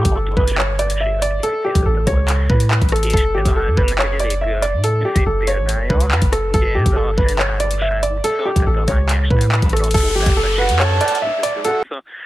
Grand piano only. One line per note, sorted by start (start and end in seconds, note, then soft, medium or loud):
0.00 0.14 G4 medium
0.15 0.35 A4 medium
0.37 0.56 B4 medium
0.58 0.78 C#5 medium
0.79 0.99 D5 medium
1.00 1.20 E5 medium
1.22 1.42 D5 medium
1.43 1.63 A4 loud
1.64 1.84 G4 medium
1.86 2.06 A4 medium
2.07 2.47 C#5 medium
2.50 2.90 B4 medium
2.92 3.12 A4 medium
3.13 3.33 A4 loud
3.35 3.54 G4 medium
3.56 3.76 A4 medium
3.77 3.97 B4 medium
3.99 4.18 C#5 medium
4.20 4.40 D5 medium
4.41 4.61 E5 medium
4.62 4.82 D5 medium
4.84 5.04 A4 loud
5.05 5.25 G4 medium
5.26 5.46 A4 medium
5.47 5.87 C#5 medium
5.90 6.30 B4 medium
6.32 6.52 A4 medium
6.54 6.74 A4 loud
6.75 6.95 G4 medium
6.96 7.16 A4 medium
7.17 7.37 B4 medium
7.39 7.59 C#5 medium
7.60 7.80 D5 medium
7.81 8.01 E5 medium
8.03 8.23 D5 medium
8.24 8.44 A4 loud
8.45 8.65 G4 medium
8.67 8.86 A4 medium
8.88 9.28 C#5 medium
9.30 9.70 B4 medium
9.73 9.93 A4 medium
9.94 10.14 A4 loud
10.15 10.35 G4 medium
10.37 10.57 A4 medium
10.58 10.78 B4 medium
10.80 10.99 C#5 medium
11.01 11.21 D5 medium
11.22 11.42 E5 medium
11.43 11.63 D5 medium
11.65 11.83 A4 loud